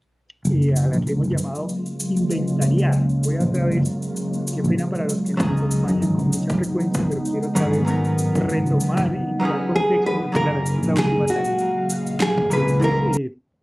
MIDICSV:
0, 0, Header, 1, 6, 480
1, 0, Start_track
1, 0, Key_signature, 6, "major"
1, 0, Tempo, 618557
1, 351, Time_signature, 4, 2, 24, 8
1, 10221, End_track
2, 0, Start_track
2, 0, Title_t, "Nylon-string guitar"
2, 0, Program_c, 0, 24
2, 7570, Note_on_c, 0, 68, 96
2, 7806, Note_off_c, 0, 68, 0
2, 7809, Note_on_c, 0, 71, 95
2, 7871, Note_off_c, 0, 71, 0
2, 8041, Note_on_c, 0, 70, 97
2, 8523, Note_off_c, 0, 70, 0
2, 8526, Note_on_c, 0, 68, 84
2, 8766, Note_off_c, 0, 68, 0
2, 8767, Note_on_c, 0, 66, 78
2, 9208, Note_off_c, 0, 66, 0
2, 9484, Note_on_c, 0, 68, 86
2, 9721, Note_off_c, 0, 68, 0
2, 9724, Note_on_c, 0, 71, 97
2, 9960, Note_off_c, 0, 71, 0
2, 9963, Note_on_c, 0, 70, 97
2, 10221, Note_off_c, 0, 70, 0
2, 10221, End_track
3, 0, Start_track
3, 0, Title_t, "Hollow-body jazz guitar"
3, 0, Program_c, 1, 26
3, 4169, Note_on_c, 1, 54, 81
3, 4179, Note_on_c, 1, 59, 72
3, 4191, Note_on_c, 1, 61, 74
3, 4200, Note_on_c, 1, 63, 75
3, 4211, Note_on_c, 1, 68, 97
3, 5834, Note_off_c, 1, 54, 0
3, 5839, Note_off_c, 1, 59, 0
3, 5845, Note_off_c, 1, 61, 0
3, 5850, Note_off_c, 1, 63, 0
3, 5855, Note_off_c, 1, 68, 0
3, 5859, Note_on_c, 1, 54, 85
3, 5864, Note_on_c, 1, 59, 76
3, 5870, Note_on_c, 1, 61, 74
3, 5875, Note_on_c, 1, 63, 80
3, 5881, Note_on_c, 1, 68, 92
3, 6079, Note_off_c, 1, 54, 0
3, 6082, Note_off_c, 1, 59, 0
3, 6085, Note_off_c, 1, 61, 0
3, 6087, Note_off_c, 1, 63, 0
3, 6089, Note_on_c, 1, 54, 76
3, 6090, Note_off_c, 1, 68, 0
3, 6100, Note_on_c, 1, 59, 69
3, 6111, Note_on_c, 1, 61, 69
3, 6121, Note_on_c, 1, 63, 66
3, 6132, Note_on_c, 1, 70, 85
3, 7274, Note_off_c, 1, 54, 0
3, 7279, Note_off_c, 1, 59, 0
3, 7285, Note_off_c, 1, 61, 0
3, 7290, Note_off_c, 1, 63, 0
3, 7291, Note_on_c, 1, 54, 86
3, 7295, Note_off_c, 1, 70, 0
3, 7301, Note_on_c, 1, 59, 79
3, 7312, Note_on_c, 1, 61, 74
3, 7323, Note_on_c, 1, 63, 81
3, 7333, Note_on_c, 1, 68, 93
3, 7995, Note_off_c, 1, 54, 0
3, 8000, Note_off_c, 1, 59, 0
3, 8006, Note_off_c, 1, 61, 0
3, 8009, Note_on_c, 1, 54, 86
3, 8011, Note_off_c, 1, 63, 0
3, 8016, Note_off_c, 1, 68, 0
3, 8020, Note_on_c, 1, 58, 78
3, 8032, Note_on_c, 1, 61, 81
3, 8042, Note_on_c, 1, 77, 73
3, 8053, Note_on_c, 1, 68, 92
3, 9674, Note_off_c, 1, 54, 0
3, 9680, Note_off_c, 1, 58, 0
3, 9685, Note_off_c, 1, 61, 0
3, 9690, Note_off_c, 1, 77, 0
3, 9696, Note_off_c, 1, 68, 0
3, 9699, Note_on_c, 1, 54, 85
3, 9704, Note_on_c, 1, 58, 76
3, 9710, Note_on_c, 1, 61, 82
3, 9714, Note_on_c, 1, 65, 72
3, 9720, Note_on_c, 1, 68, 90
3, 9919, Note_off_c, 1, 54, 0
3, 9922, Note_off_c, 1, 58, 0
3, 9925, Note_off_c, 1, 61, 0
3, 9927, Note_off_c, 1, 65, 0
3, 9929, Note_on_c, 1, 54, 79
3, 9930, Note_off_c, 1, 68, 0
3, 9939, Note_on_c, 1, 58, 75
3, 9951, Note_on_c, 1, 61, 70
3, 9960, Note_on_c, 1, 65, 75
3, 9972, Note_on_c, 1, 70, 90
3, 10221, Note_off_c, 1, 54, 0
3, 10221, Note_off_c, 1, 58, 0
3, 10221, Note_off_c, 1, 61, 0
3, 10221, Note_off_c, 1, 65, 0
3, 10221, Note_off_c, 1, 70, 0
3, 10221, End_track
4, 0, Start_track
4, 0, Title_t, "Ambient pad"
4, 0, Program_c, 2, 92
4, 351, Note_on_c, 2, 49, 73
4, 351, Note_on_c, 2, 56, 69
4, 351, Note_on_c, 2, 58, 65
4, 352, Note_on_c, 2, 54, 65
4, 353, Note_on_c, 2, 65, 78
4, 3920, Note_off_c, 2, 56, 0
4, 3920, Note_off_c, 2, 58, 0
4, 3921, Note_off_c, 2, 65, 0
4, 3953, Note_on_c, 2, 63, 82
4, 3954, Note_on_c, 2, 56, 66
4, 3955, Note_on_c, 2, 59, 68
4, 7040, Note_off_c, 2, 49, 0
4, 7040, Note_off_c, 2, 54, 0
4, 7041, Note_off_c, 2, 56, 0
4, 7041, Note_off_c, 2, 63, 0
4, 7042, Note_off_c, 2, 59, 0
4, 8032, Note_on_c, 2, 77, 85
4, 8033, Note_on_c, 2, 49, 74
4, 8033, Note_on_c, 2, 54, 64
4, 8033, Note_on_c, 2, 56, 64
4, 8034, Note_on_c, 2, 46, 67
4, 10221, Note_off_c, 2, 46, 0
4, 10221, Note_off_c, 2, 49, 0
4, 10221, Note_off_c, 2, 54, 0
4, 10221, Note_off_c, 2, 56, 0
4, 10221, Note_off_c, 2, 77, 0
4, 10221, End_track
5, 0, Start_track
5, 0, Title_t, "Fretless electric bass"
5, 0, Program_c, 3, 35
5, 349, Note_on_c, 3, 30, 86
5, 661, Note_off_c, 3, 30, 0
5, 722, Note_on_c, 3, 34, 78
5, 800, Note_off_c, 3, 34, 0
5, 830, Note_on_c, 3, 37, 68
5, 924, Note_off_c, 3, 37, 0
5, 961, Note_on_c, 3, 30, 68
5, 1039, Note_off_c, 3, 30, 0
5, 2028, Note_on_c, 3, 37, 73
5, 2580, Note_off_c, 3, 37, 0
5, 2639, Note_on_c, 3, 34, 86
5, 2718, Note_off_c, 3, 34, 0
5, 2746, Note_on_c, 3, 37, 75
5, 2842, Note_off_c, 3, 37, 0
5, 2878, Note_on_c, 3, 30, 72
5, 2958, Note_off_c, 3, 30, 0
5, 3601, Note_on_c, 3, 34, 84
5, 3679, Note_off_c, 3, 34, 0
5, 4190, Note_on_c, 3, 37, 90
5, 4502, Note_off_c, 3, 37, 0
5, 4562, Note_on_c, 3, 42, 89
5, 4639, Note_off_c, 3, 42, 0
5, 4669, Note_on_c, 3, 32, 73
5, 4764, Note_off_c, 3, 32, 0
5, 4801, Note_on_c, 3, 37, 72
5, 4879, Note_off_c, 3, 37, 0
5, 5871, Note_on_c, 3, 32, 81
5, 6422, Note_off_c, 3, 32, 0
5, 6483, Note_on_c, 3, 42, 83
5, 6560, Note_off_c, 3, 42, 0
5, 6590, Note_on_c, 3, 32, 77
5, 6685, Note_off_c, 3, 32, 0
5, 6722, Note_on_c, 3, 37, 78
5, 6800, Note_off_c, 3, 37, 0
5, 8033, Note_on_c, 3, 30, 85
5, 8343, Note_off_c, 3, 30, 0
5, 8402, Note_on_c, 3, 34, 80
5, 8480, Note_off_c, 3, 34, 0
5, 8513, Note_on_c, 3, 37, 74
5, 8606, Note_off_c, 3, 37, 0
5, 8642, Note_on_c, 3, 30, 73
5, 8720, Note_off_c, 3, 30, 0
5, 9711, Note_on_c, 3, 37, 75
5, 10221, Note_off_c, 3, 37, 0
5, 10221, End_track
6, 0, Start_track
6, 0, Title_t, "Drums"
6, 349, Note_on_c, 9, 69, 37
6, 427, Note_off_c, 9, 69, 0
6, 482, Note_on_c, 9, 69, 17
6, 559, Note_off_c, 9, 69, 0
6, 589, Note_on_c, 9, 69, 71
6, 667, Note_off_c, 9, 69, 0
6, 722, Note_on_c, 9, 69, 29
6, 800, Note_off_c, 9, 69, 0
6, 830, Note_on_c, 9, 69, 37
6, 907, Note_off_c, 9, 69, 0
6, 961, Note_on_c, 9, 69, 17
6, 1039, Note_off_c, 9, 69, 0
6, 1069, Note_on_c, 9, 69, 66
6, 1147, Note_off_c, 9, 69, 0
6, 1203, Note_on_c, 9, 69, 28
6, 1281, Note_off_c, 9, 69, 0
6, 1310, Note_on_c, 9, 69, 35
6, 1388, Note_off_c, 9, 69, 0
6, 1443, Note_on_c, 9, 69, 20
6, 1520, Note_off_c, 9, 69, 0
6, 1551, Note_on_c, 9, 69, 63
6, 1628, Note_off_c, 9, 69, 0
6, 1681, Note_on_c, 9, 69, 27
6, 1758, Note_off_c, 9, 69, 0
6, 1789, Note_on_c, 9, 69, 38
6, 1867, Note_off_c, 9, 69, 0
6, 1921, Note_on_c, 9, 69, 20
6, 1999, Note_off_c, 9, 69, 0
6, 2031, Note_on_c, 9, 69, 67
6, 2108, Note_off_c, 9, 69, 0
6, 2161, Note_on_c, 9, 69, 28
6, 2239, Note_off_c, 9, 69, 0
6, 2270, Note_on_c, 9, 69, 39
6, 2347, Note_off_c, 9, 69, 0
6, 2401, Note_on_c, 9, 69, 18
6, 2478, Note_off_c, 9, 69, 0
6, 2510, Note_on_c, 9, 69, 66
6, 2587, Note_off_c, 9, 69, 0
6, 2641, Note_on_c, 9, 69, 31
6, 2719, Note_off_c, 9, 69, 0
6, 2750, Note_on_c, 9, 69, 36
6, 2827, Note_off_c, 9, 69, 0
6, 2882, Note_on_c, 9, 69, 19
6, 2960, Note_off_c, 9, 69, 0
6, 2989, Note_on_c, 9, 69, 72
6, 3067, Note_off_c, 9, 69, 0
6, 3122, Note_on_c, 9, 69, 31
6, 3199, Note_off_c, 9, 69, 0
6, 3231, Note_on_c, 9, 69, 43
6, 3309, Note_off_c, 9, 69, 0
6, 3363, Note_on_c, 9, 69, 22
6, 3441, Note_off_c, 9, 69, 0
6, 3471, Note_on_c, 9, 69, 71
6, 3548, Note_off_c, 9, 69, 0
6, 3604, Note_on_c, 9, 69, 28
6, 3681, Note_off_c, 9, 69, 0
6, 3711, Note_on_c, 9, 69, 38
6, 3789, Note_off_c, 9, 69, 0
6, 3842, Note_on_c, 9, 69, 19
6, 3919, Note_off_c, 9, 69, 0
6, 3952, Note_on_c, 9, 69, 73
6, 4029, Note_off_c, 9, 69, 0
6, 4083, Note_on_c, 9, 69, 31
6, 4161, Note_off_c, 9, 69, 0
6, 4190, Note_on_c, 9, 69, 43
6, 4191, Note_on_c, 9, 36, 108
6, 4268, Note_off_c, 9, 36, 0
6, 4268, Note_off_c, 9, 69, 0
6, 4323, Note_on_c, 9, 69, 19
6, 4400, Note_off_c, 9, 69, 0
6, 4431, Note_on_c, 9, 69, 74
6, 4509, Note_off_c, 9, 69, 0
6, 4563, Note_on_c, 9, 69, 32
6, 4641, Note_off_c, 9, 69, 0
6, 4673, Note_on_c, 9, 69, 39
6, 4750, Note_off_c, 9, 69, 0
6, 4804, Note_on_c, 9, 69, 20
6, 4881, Note_off_c, 9, 69, 0
6, 4909, Note_on_c, 9, 69, 77
6, 4987, Note_off_c, 9, 69, 0
6, 5041, Note_on_c, 9, 69, 32
6, 5042, Note_on_c, 9, 36, 86
6, 5118, Note_off_c, 9, 69, 0
6, 5120, Note_off_c, 9, 36, 0
6, 5148, Note_on_c, 9, 69, 43
6, 5226, Note_off_c, 9, 69, 0
6, 5278, Note_on_c, 9, 69, 21
6, 5356, Note_off_c, 9, 69, 0
6, 5386, Note_on_c, 9, 69, 72
6, 5391, Note_on_c, 9, 36, 93
6, 5464, Note_off_c, 9, 69, 0
6, 5469, Note_off_c, 9, 36, 0
6, 5520, Note_on_c, 9, 69, 30
6, 5597, Note_off_c, 9, 69, 0
6, 5629, Note_on_c, 9, 69, 39
6, 5706, Note_off_c, 9, 69, 0
6, 5763, Note_on_c, 9, 69, 20
6, 5841, Note_off_c, 9, 69, 0
6, 5869, Note_on_c, 9, 69, 80
6, 5946, Note_off_c, 9, 69, 0
6, 6001, Note_on_c, 9, 69, 29
6, 6079, Note_off_c, 9, 69, 0
6, 6109, Note_on_c, 9, 69, 44
6, 6187, Note_off_c, 9, 69, 0
6, 6243, Note_on_c, 9, 69, 20
6, 6321, Note_off_c, 9, 69, 0
6, 6350, Note_on_c, 9, 69, 73
6, 6427, Note_off_c, 9, 69, 0
6, 6483, Note_on_c, 9, 36, 55
6, 6483, Note_on_c, 9, 69, 32
6, 6560, Note_off_c, 9, 36, 0
6, 6560, Note_off_c, 9, 69, 0
6, 6590, Note_on_c, 9, 69, 39
6, 6668, Note_off_c, 9, 69, 0
6, 6722, Note_on_c, 9, 69, 19
6, 6800, Note_off_c, 9, 69, 0
6, 6831, Note_on_c, 9, 69, 77
6, 6908, Note_off_c, 9, 69, 0
6, 6963, Note_on_c, 9, 36, 87
6, 6963, Note_on_c, 9, 69, 33
6, 7040, Note_off_c, 9, 36, 0
6, 7041, Note_off_c, 9, 69, 0
6, 8032, Note_on_c, 9, 36, 111
6, 8033, Note_on_c, 9, 69, 33
6, 8109, Note_off_c, 9, 36, 0
6, 8111, Note_off_c, 9, 69, 0
6, 8272, Note_on_c, 9, 69, 70
6, 8349, Note_off_c, 9, 69, 0
6, 8404, Note_on_c, 9, 69, 39
6, 8481, Note_off_c, 9, 69, 0
6, 8510, Note_on_c, 9, 38, 92
6, 8512, Note_on_c, 9, 69, 30
6, 8588, Note_off_c, 9, 38, 0
6, 8589, Note_off_c, 9, 69, 0
6, 8751, Note_on_c, 9, 69, 75
6, 8829, Note_off_c, 9, 69, 0
6, 8882, Note_on_c, 9, 69, 43
6, 8959, Note_off_c, 9, 69, 0
6, 8990, Note_on_c, 9, 69, 31
6, 9068, Note_off_c, 9, 69, 0
6, 9232, Note_on_c, 9, 69, 74
6, 9309, Note_off_c, 9, 69, 0
6, 9363, Note_on_c, 9, 69, 38
6, 9441, Note_off_c, 9, 69, 0
6, 9468, Note_on_c, 9, 38, 93
6, 9469, Note_on_c, 9, 69, 29
6, 9546, Note_off_c, 9, 38, 0
6, 9547, Note_off_c, 9, 69, 0
6, 9604, Note_on_c, 9, 36, 98
6, 9682, Note_off_c, 9, 36, 0
6, 9709, Note_on_c, 9, 69, 75
6, 9786, Note_off_c, 9, 69, 0
6, 9840, Note_on_c, 9, 69, 38
6, 9918, Note_off_c, 9, 69, 0
6, 9949, Note_on_c, 9, 69, 34
6, 10027, Note_off_c, 9, 69, 0
6, 10190, Note_on_c, 9, 69, 77
6, 10221, Note_off_c, 9, 69, 0
6, 10221, End_track
0, 0, End_of_file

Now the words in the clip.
eh, a la que hemos llamado inventariar. Voy a otra y qué pena para los que nos acompañan con mucha frecuencia, pero quiero otra vez retomar y dar contexto, porque claro, esta es la última tarea. Entonces, eh,